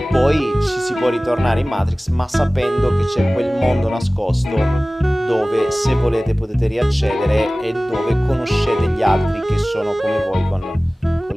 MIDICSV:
0, 0, Header, 1, 5, 480
1, 0, Start_track
1, 0, Tempo, 559701
1, 93, Time_signature, 4, 2, 24, 8
1, 9711, End_track
2, 0, Start_track
2, 0, Title_t, "Alto saxophone"
2, 0, Program_c, 0, 65
2, 116, Note_on_c, 0, 64, 100
2, 343, Note_on_c, 0, 68, 101
2, 356, Note_off_c, 0, 64, 0
2, 578, Note_on_c, 0, 66, 101
2, 591, Note_off_c, 0, 68, 0
2, 811, Note_on_c, 0, 64, 83
2, 824, Note_off_c, 0, 66, 0
2, 1530, Note_off_c, 0, 64, 0
2, 2007, Note_on_c, 0, 64, 93
2, 2115, Note_off_c, 0, 64, 0
2, 2251, Note_on_c, 0, 68, 106
2, 2696, Note_off_c, 0, 68, 0
2, 2725, Note_on_c, 0, 61, 92
2, 3412, Note_off_c, 0, 61, 0
2, 3947, Note_on_c, 0, 64, 77
2, 4286, Note_off_c, 0, 64, 0
2, 4317, Note_on_c, 0, 66, 94
2, 4646, Note_on_c, 0, 68, 105
2, 4659, Note_off_c, 0, 66, 0
2, 5367, Note_off_c, 0, 68, 0
2, 5845, Note_on_c, 0, 68, 84
2, 5918, Note_off_c, 0, 68, 0
2, 6017, Note_on_c, 0, 67, 79
2, 6166, Note_on_c, 0, 68, 82
2, 6179, Note_off_c, 0, 67, 0
2, 6329, Note_on_c, 0, 64, 74
2, 6341, Note_off_c, 0, 68, 0
2, 6488, Note_on_c, 0, 66, 72
2, 6501, Note_off_c, 0, 64, 0
2, 6637, Note_off_c, 0, 66, 0
2, 6642, Note_on_c, 0, 66, 86
2, 6794, Note_off_c, 0, 66, 0
2, 6806, Note_on_c, 0, 68, 90
2, 6954, Note_on_c, 0, 66, 79
2, 6967, Note_off_c, 0, 68, 0
2, 7122, Note_on_c, 0, 64, 85
2, 7135, Note_off_c, 0, 66, 0
2, 7279, Note_on_c, 0, 68, 98
2, 7291, Note_off_c, 0, 64, 0
2, 7429, Note_off_c, 0, 68, 0
2, 7434, Note_on_c, 0, 68, 92
2, 7602, Note_on_c, 0, 66, 79
2, 7615, Note_off_c, 0, 68, 0
2, 7764, Note_off_c, 0, 66, 0
2, 7769, Note_on_c, 0, 66, 91
2, 7930, Note_on_c, 0, 64, 92
2, 7943, Note_off_c, 0, 66, 0
2, 8088, Note_on_c, 0, 68, 100
2, 8101, Note_off_c, 0, 64, 0
2, 8262, Note_on_c, 0, 70, 89
2, 8275, Note_off_c, 0, 68, 0
2, 8423, Note_on_c, 0, 68, 93
2, 8436, Note_off_c, 0, 70, 0
2, 8582, Note_on_c, 0, 73, 103
2, 8595, Note_off_c, 0, 68, 0
2, 8818, Note_off_c, 0, 73, 0
2, 9466, Note_on_c, 0, 64, 78
2, 9610, Note_on_c, 0, 66, 71
2, 9623, Note_off_c, 0, 64, 0
2, 9710, Note_off_c, 0, 66, 0
2, 9711, End_track
3, 0, Start_track
3, 0, Title_t, "Clean electric guitar"
3, 0, Program_c, 1, 27
3, 0, Note_on_c, 1, 64, 73
3, 0, Note_on_c, 1, 66, 81
3, 0, Note_on_c, 1, 71, 86
3, 116, Note_off_c, 1, 66, 0
3, 117, Note_off_c, 1, 71, 0
3, 121, Note_off_c, 1, 64, 0
3, 818, Note_on_c, 1, 58, 69
3, 823, Note_on_c, 1, 64, 82
3, 828, Note_on_c, 1, 70, 87
3, 966, Note_off_c, 1, 58, 0
3, 969, Note_off_c, 1, 64, 0
3, 971, Note_off_c, 1, 70, 0
3, 1186, Note_on_c, 1, 64, 69
3, 1186, Note_on_c, 1, 68, 79
3, 1192, Note_on_c, 1, 58, 64
3, 1350, Note_off_c, 1, 64, 0
3, 1350, Note_off_c, 1, 68, 0
3, 1353, Note_off_c, 1, 58, 0
3, 1425, Note_on_c, 1, 70, 57
3, 1428, Note_on_c, 1, 64, 57
3, 1431, Note_on_c, 1, 58, 50
3, 1521, Note_off_c, 1, 70, 0
3, 1522, Note_off_c, 1, 64, 0
3, 1524, Note_off_c, 1, 58, 0
3, 2722, Note_on_c, 1, 58, 70
3, 2732, Note_on_c, 1, 64, 83
3, 2735, Note_on_c, 1, 68, 91
3, 2906, Note_off_c, 1, 58, 0
3, 2911, Note_off_c, 1, 64, 0
3, 2912, Note_off_c, 1, 68, 0
3, 3098, Note_on_c, 1, 68, 75
3, 3100, Note_on_c, 1, 64, 81
3, 3109, Note_on_c, 1, 58, 60
3, 3265, Note_off_c, 1, 68, 0
3, 3266, Note_off_c, 1, 64, 0
3, 3270, Note_off_c, 1, 58, 0
3, 3329, Note_on_c, 1, 70, 63
3, 3337, Note_on_c, 1, 64, 49
3, 3341, Note_on_c, 1, 58, 49
3, 3431, Note_off_c, 1, 70, 0
3, 3435, Note_off_c, 1, 64, 0
3, 3437, Note_off_c, 1, 58, 0
3, 3813, Note_on_c, 1, 68, 82
3, 3821, Note_on_c, 1, 64, 71
3, 3824, Note_on_c, 1, 58, 74
3, 3908, Note_off_c, 1, 64, 0
3, 3917, Note_off_c, 1, 68, 0
3, 3918, Note_on_c, 1, 64, 84
3, 3921, Note_on_c, 1, 66, 97
3, 3926, Note_on_c, 1, 71, 97
3, 3950, Note_off_c, 1, 58, 0
3, 4074, Note_off_c, 1, 64, 0
3, 4075, Note_off_c, 1, 66, 0
3, 4078, Note_off_c, 1, 71, 0
3, 4780, Note_on_c, 1, 73, 73
3, 4783, Note_on_c, 1, 66, 63
3, 4785, Note_on_c, 1, 64, 65
3, 4908, Note_off_c, 1, 73, 0
3, 4910, Note_off_c, 1, 66, 0
3, 4911, Note_off_c, 1, 64, 0
3, 5018, Note_on_c, 1, 71, 71
3, 5023, Note_on_c, 1, 66, 67
3, 5031, Note_on_c, 1, 64, 53
3, 5185, Note_off_c, 1, 71, 0
3, 5187, Note_off_c, 1, 66, 0
3, 5191, Note_off_c, 1, 64, 0
3, 5264, Note_on_c, 1, 73, 59
3, 5269, Note_on_c, 1, 66, 48
3, 5273, Note_on_c, 1, 64, 52
3, 5359, Note_off_c, 1, 73, 0
3, 5361, Note_off_c, 1, 66, 0
3, 5363, Note_off_c, 1, 64, 0
3, 6078, Note_on_c, 1, 64, 78
3, 6078, Note_on_c, 1, 66, 85
3, 6085, Note_on_c, 1, 71, 99
3, 6264, Note_off_c, 1, 64, 0
3, 6264, Note_off_c, 1, 66, 0
3, 6268, Note_off_c, 1, 71, 0
3, 6313, Note_on_c, 1, 64, 90
3, 6320, Note_on_c, 1, 66, 91
3, 6325, Note_on_c, 1, 71, 96
3, 6502, Note_off_c, 1, 64, 0
3, 6505, Note_off_c, 1, 66, 0
3, 6508, Note_off_c, 1, 71, 0
3, 6793, Note_on_c, 1, 64, 83
3, 6799, Note_on_c, 1, 66, 73
3, 6803, Note_on_c, 1, 71, 77
3, 6953, Note_off_c, 1, 64, 0
3, 6956, Note_off_c, 1, 66, 0
3, 6958, Note_off_c, 1, 71, 0
3, 7278, Note_on_c, 1, 64, 55
3, 7287, Note_on_c, 1, 66, 65
3, 7293, Note_on_c, 1, 71, 61
3, 7407, Note_off_c, 1, 64, 0
3, 7411, Note_off_c, 1, 66, 0
3, 7412, Note_off_c, 1, 71, 0
3, 7422, Note_on_c, 1, 71, 81
3, 7427, Note_on_c, 1, 66, 76
3, 7431, Note_on_c, 1, 64, 70
3, 7589, Note_off_c, 1, 71, 0
3, 7591, Note_off_c, 1, 66, 0
3, 7593, Note_off_c, 1, 64, 0
3, 7767, Note_on_c, 1, 64, 91
3, 7770, Note_on_c, 1, 68, 99
3, 7775, Note_on_c, 1, 70, 104
3, 7921, Note_off_c, 1, 64, 0
3, 7922, Note_off_c, 1, 68, 0
3, 7925, Note_off_c, 1, 70, 0
3, 8624, Note_on_c, 1, 73, 81
3, 8637, Note_on_c, 1, 68, 67
3, 8638, Note_on_c, 1, 64, 62
3, 8753, Note_off_c, 1, 73, 0
3, 8760, Note_off_c, 1, 64, 0
3, 8760, Note_off_c, 1, 68, 0
3, 8860, Note_on_c, 1, 70, 68
3, 8863, Note_on_c, 1, 68, 64
3, 8871, Note_on_c, 1, 64, 61
3, 8991, Note_off_c, 1, 70, 0
3, 8993, Note_off_c, 1, 68, 0
3, 8997, Note_off_c, 1, 64, 0
3, 9105, Note_on_c, 1, 73, 63
3, 9114, Note_on_c, 1, 68, 54
3, 9116, Note_on_c, 1, 64, 49
3, 9202, Note_off_c, 1, 73, 0
3, 9207, Note_off_c, 1, 68, 0
3, 9208, Note_off_c, 1, 64, 0
3, 9711, End_track
4, 0, Start_track
4, 0, Title_t, "Fingered electric bass"
4, 0, Program_c, 2, 33
4, 89, Note_on_c, 2, 30, 109
4, 290, Note_off_c, 2, 30, 0
4, 465, Note_on_c, 2, 32, 84
4, 553, Note_off_c, 2, 32, 0
4, 1184, Note_on_c, 2, 30, 89
4, 1384, Note_off_c, 2, 30, 0
4, 1532, Note_on_c, 2, 28, 86
4, 1643, Note_off_c, 2, 28, 0
4, 1780, Note_on_c, 2, 28, 88
4, 1887, Note_off_c, 2, 28, 0
4, 2008, Note_on_c, 2, 30, 115
4, 2208, Note_off_c, 2, 30, 0
4, 2382, Note_on_c, 2, 32, 85
4, 2470, Note_off_c, 2, 32, 0
4, 2487, Note_on_c, 2, 30, 100
4, 2599, Note_off_c, 2, 30, 0
4, 2729, Note_on_c, 2, 42, 113
4, 2840, Note_off_c, 2, 42, 0
4, 3099, Note_on_c, 2, 30, 93
4, 3299, Note_off_c, 2, 30, 0
4, 3446, Note_on_c, 2, 30, 82
4, 3558, Note_off_c, 2, 30, 0
4, 3678, Note_on_c, 2, 35, 78
4, 3793, Note_off_c, 2, 35, 0
4, 3916, Note_on_c, 2, 37, 116
4, 4120, Note_off_c, 2, 37, 0
4, 4292, Note_on_c, 2, 37, 97
4, 4384, Note_off_c, 2, 37, 0
4, 5017, Note_on_c, 2, 35, 93
4, 5219, Note_off_c, 2, 35, 0
4, 5368, Note_on_c, 2, 32, 91
4, 5479, Note_off_c, 2, 32, 0
4, 5608, Note_on_c, 2, 35, 91
4, 5720, Note_off_c, 2, 35, 0
4, 5848, Note_on_c, 2, 37, 111
4, 6048, Note_off_c, 2, 37, 0
4, 6224, Note_on_c, 2, 37, 83
4, 6312, Note_off_c, 2, 37, 0
4, 6947, Note_on_c, 2, 35, 95
4, 7146, Note_off_c, 2, 35, 0
4, 7293, Note_on_c, 2, 32, 100
4, 7404, Note_off_c, 2, 32, 0
4, 7535, Note_on_c, 2, 28, 102
4, 7645, Note_off_c, 2, 28, 0
4, 7774, Note_on_c, 2, 30, 116
4, 7973, Note_off_c, 2, 30, 0
4, 8144, Note_on_c, 2, 32, 85
4, 8233, Note_off_c, 2, 32, 0
4, 8869, Note_on_c, 2, 30, 92
4, 9068, Note_off_c, 2, 30, 0
4, 9215, Note_on_c, 2, 28, 84
4, 9326, Note_off_c, 2, 28, 0
4, 9454, Note_on_c, 2, 28, 91
4, 9566, Note_off_c, 2, 28, 0
4, 9711, End_track
5, 0, Start_track
5, 0, Title_t, "Muted fingered electric bass strokes"
5, 1052, Note_on_c, 9, 29, 50
5, 1138, Note_off_c, 9, 29, 0
5, 2968, Note_on_c, 9, 29, 43
5, 3054, Note_off_c, 9, 29, 0
5, 4877, Note_on_c, 9, 29, 46
5, 4962, Note_off_c, 9, 29, 0
5, 6812, Note_on_c, 9, 29, 52
5, 6898, Note_off_c, 9, 29, 0
5, 8734, Note_on_c, 9, 29, 44
5, 8819, Note_off_c, 9, 29, 0
5, 9711, End_track
0, 0, End_of_file